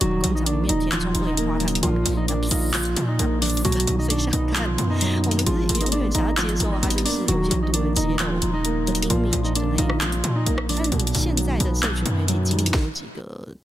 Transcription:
0.01 D#1 D#3 F#3 F#4, closed hi-hat
0.24 A#1 F3, closed hi-hat
0.35 D#4 D#5
0.46 A#3 D4 D5, closed hi-hat
0.69 D#1 D#4 D#5, closed hi-hat
0.92 F3 F4, clap, closed hi-hat
1.14 D#1 D#4, closed hi-hat
1.26 D#4 D#5
1.37 A#3, closed hi-hat
1.60 F#3, closed hi-hat
1.68 closed hi-hat
1.75 closed hi-hat
1.83 A#1 A#2 F3 F4, closed hi-hat
2.06 A#1 F3, closed hi-hat
2.17 D#4 D#5
2.28 A#3 D4 D5, closed hi-hat
2.51 A#1 D#4 F4 D#5, closed hi-hat
2.74 F3 F4, clap, closed hi-hat
2.85 closed hi-hat
2.96 A#2, closed hi-hat
3.08 D#4 D#5
3.19 A#1 A#3, closed hi-hat
3.42 F3 D4 D5, closed hi-hat, open hi-hat
3.50 closed hi-hat
3.57 closed hi-hat
3.65 B1 B2 F#3 F#4, closed hi-hat
3.72 closed hi-hat
3.80 closed hi-hat
3.87 B1 D#3, closed hi-hat
3.99 D#4 D#5
4.10 D4 D5, closed hi-hat
4.33 B1 B3 D#4 D#5, closed hi-hat
4.56 F3 F4, clap, closed hi-hat
4.78 F#2 B3, closed hi-hat
4.90 D#4 D#5
5.01 F#3, closed hi-hat
5.24 D#3, closed hi-hat
5.31 closed hi-hat
5.39 closed hi-hat
5.46 G#1 F3 G#3 F4, closed hi-hat
5.69 G#1 A#3, closed hi-hat
5.75 closed hi-hat
5.81 D#4 D#5, closed hi-hat
5.86 closed hi-hat
5.92 B3 D4 D5, closed hi-hat
6.15 G#1 D#4 D#5, closed hi-hat
6.37 F3 F4, clap, closed hi-hat
6.49 closed hi-hat
6.60 G#1 D#4, closed hi-hat
6.72 D#4 D#5
6.83 G#1 B3, closed hi-hat
6.90 closed hi-hat
6.98 closed hi-hat
7.05 A#3 D4 D5, open hi-hat
7.28 D#1 D#3 F#3 F#4, closed hi-hat
7.51 A#1 F3, closed hi-hat
7.63 D#4 D#5
7.74 A#3 D4 D5, closed hi-hat
7.96 D#1 D#4 D#5, closed hi-hat
8.19 F3 F4, clap, closed hi-hat
8.42 D#1 D#4, closed hi-hat
8.54 D#4 D#5
8.65 A#3, closed hi-hat
8.87 F#3, closed hi-hat
8.95 closed hi-hat
9.02 closed hi-hat
9.10 A#1 A#2 F3 F4, closed hi-hat
9.33 A#1 F3, closed hi-hat
9.44 D#4 D#5
9.55 A#3 D4 D5, closed hi-hat
9.78 A#1 D#4 F4 D#5, closed hi-hat
9.90 cross-stick
10.01 F3 F4, clap, closed hi-hat
10.12 closed hi-hat
10.24 A#2, closed hi-hat
10.36 D#4 D#5
10.46 A#1 A#3, closed hi-hat
10.58 cross-stick
10.69 F3 D4 D5, closed hi-hat, open hi-hat
10.77 closed hi-hat
10.84 closed hi-hat
10.92 B1 B2, closed hi-hat
11.00 closed hi-hat
11.07 closed hi-hat
11.15 B1 D#3, closed hi-hat
11.37 F#3, closed hi-hat
11.60 B1 B3, closed hi-hat
11.83 clap, closed hi-hat
12.06 F#2 B3, closed hi-hat
12.28 F#3, closed hi-hat
12.51 D#3, closed hi-hat
12.59 closed hi-hat
12.66 closed hi-hat
12.74 kick, snare

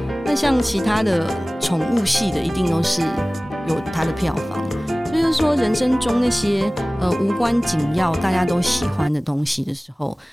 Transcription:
Already playing: C3 E3 A#3 C4 E4
0.09 A#3 A#4 C5, high bongo, high conga
0.26 E3 G3 A#3 C4 E4 G4 G5, high bongo, high conga, claves, maracas
0.42 C2 E3 A#3 C4 E4 A#4 C5, high bongo, high conga, maracas
0.60 muted nylon-string guitar stroke, high bongo, high conga, maracas
0.69 G2
0.76 E3 A#3 C4 E4 A#4 C5, high bongo, high conga, maracas
0.93 E3 A#3 C4 E4, high bongo, low bongo, high conga, claves, maracas
1.12 G3 G4 G5, high conga, maracas
1.28 F2 C3 F3 G3 G#3 C4 G4 G5, high bongo, maracas
1.46 C4 C5 F5, high bongo, high conga, maracas
1.62 F3 G#3 C4 G4, high bongo, high conga, claves, maracas
1.79 F2 F3 G#3 C4 G4 C5 F5, high bongo, maracas
1.97 muted nylon-string guitar stroke, high bongo, high conga, maracas
2.06 C2
2.14 F3 G#3 C4 G4 C5 F5, high bongo, high conga, claves
2.31 F3 G#3 C4 G4, high bongo, low bongo, high conga, maracas
2.49 G4 G5, high conga, maracas
2.65 G2 B2 D3 G3 B3 G4, high bongo, high conga, claves, maracas
2.83 B3 B4 D5, high bongo, high conga
2.99 D3 G3 B3 G4 G5, high conga, claves, maracas
3.16 G2 D3 G3 B3 G4 B4 D5, high bongo, high conga, maracas
3.34 muted nylon-string guitar stroke, low bongo, high conga, maracas
3.43 D2
3.50 D3 G3 B3 G4 B4 D5, low bongo, high conga
3.68 D3 G3 B3 G4, low bongo, high conga, claves, maracas
3.86 G3 G4 G5, low bongo, high conga, maracas
4.02 C2 C3 E3 G3 A3 C4 E4 G4 G5, high bongo, high conga, maracas
4.20 high bongo, high conga, maracas
4.28 G2
4.37 E3 A3 C4 E4 C5 C6, high bongo, high conga, claves, maracas
4.54 E3 A3 C4 E4 C5 C6, high bongo, maracas
4.71 D2, muted nylon-string guitar stroke, high bongo, high conga, maracas
4.88 A1 F3 A3 C4 F4 F5, high bongo, high conga, claves, maracas
5.05 D3 A3 C4 F4, high bongo, low bongo, high conga, maracas
5.22 C4 C5 C6, high conga, maracas
5.39 F2 D3 A3 C4 F4, high bongo, high conga, claves, maracas
5.57 F3 F4 F5, high bongo, high conga, maracas
5.66 C2
5.74 D3 A3 C4 F4, high bongo, high conga, claves, maracas
5.90 A3 B3 C4 F4 B4 B5, high bongo, high conga, maracas
6.08 G2 D4 D5 D6, muted nylon-string guitar stroke, high bongo, high conga, maracas
6.25 D2 F3 B3 F4 F5, high bongo, high conga
6.43 G3 B3 F4, high bongo, low bongo, high conga, claves, maracas
6.60 C4 C5 C6, high conga, maracas
6.77 C2 C3 E3 G3 A3 C4 E4 G4 G5, high bongo, high conga, maracas
6.94 high bongo, high conga
7.03 G2
7.11 E3 A3 C4 E4 C5 C6, high bongo, high conga, claves, maracas
7.28 E3 A3 C4 E4 C5 C6, high bongo, maracas
7.45 D2, muted nylon-string guitar stroke, high bongo, high conga, maracas
7.62 A1 F3 A3 C4 F4 F5, high bongo, high conga, claves, maracas
7.79 D3 A3 C4 F4, high bongo, low bongo, high conga, maracas
7.97 C4 C5 C6, high conga, maracas
8.14 F2 D3 A3 C4 F4, high bongo, high conga, claves, maracas
8.31 F3 F4 F5, high bongo, high conga
8.40 C2
8.48 D3 A3 C4 F4, high bongo, high conga, claves, maracas
8.64 A3 B3 C4 F4 B4 B5, high bongo, high conga, maracas
8.81 G2 D4 D5 D6, muted nylon-string guitar stroke, high bongo, high conga, maracas
8.98 F2 F3 B3 F4 F5, high bongo, high conga

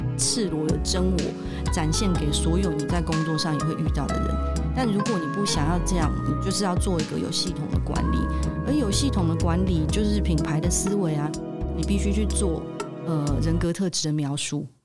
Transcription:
Already playing: D#3 F#3 A3 C#4 D#4 A4 B4 F#5
0.00 B1
0.21 G#4, closed hi-hat
0.48 muted upright bass stroke
0.67 C#2 F#3 A3 C#4, kick, closed hi-hat
0.72 F#4
0.96 cross-stick
1.19 snare, closed hi-hat
1.45 C#2
1.66 G#1 B4, kick, closed hi-hat
1.94 A4
2.13 C#2 C#3 E3 G#3 B3 C#4 G#4 B4, kick, closed hi-hat
2.18 D#4
2.63 closed hi-hat
2.79 closed hi-hat
2.89 D#2 B4, kick, cross-stick
2.95 closed hi-hat
3.12 C#5, snare, closed hi-hat
3.60 D#5, muted upright bass stroke, closed hi-hat
3.86 C#2, kick
4.09 C#5 E5, closed hi-hat
4.55 E3 G#3 B3 C#4, closed hi-hat
4.60 D#3
4.84 cross-stick
5.00 C5
5.06 C#5, snare, closed hi-hat
5.48 A#4
5.53 F#1 B4, closed hi-hat
6.00 B1 D#3 F#3 A3 C#4 A4 B4 D#5, kick, closed hi-hat
6.05 D#4
6.51 closed hi-hat
6.77 A1, kick
6.99 D#4, snare, closed hi-hat
7.47 muted upright bass stroke, closed hi-hat
7.73 B1, kick
7.93 C#2 E3 G#3 B3 D#4 C#5, closed hi-hat, high tom
7.98 D#4
8.22 C#2
8.42 D#2 D#3 G#3 B3, closed hi-hat, mid tom
8.47 E3 D#4
8.70 C#2
8.92 C#2 G#4, closed hi-hat, mid tom
9.19 mid tom
9.23 B4
9.40 B1, closed hi-hat, floor tom
9.50 C#5
9.67 B1, floor tom
9.87 C#2 C#3 E3 G#3 B3 C#4 B4 D#5, kick, closed hi-hat
9.92 D#4
10.35 E3 G#3 B3, closed hi-hat
10.40 E4
10.61 D#2 E3 G#3 B3, kick
10.66 F#4
10.87 cross-stick
11.34 muted upright bass stroke, closed hi-hat
11.61 C#2
11.83 closed hi-hat
12.30 closed hi-hat
12.80 cross-stick, closed hi-hat
13.27 G#1, closed hi-hat

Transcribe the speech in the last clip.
赤裸的真我展现给所有你在工作上也会遇到的人，但如果你不想要这样，你就是要做一个有系统的管理，而有系统的管理就是品牌的思维啊，你必须去做呃人格特质的描述，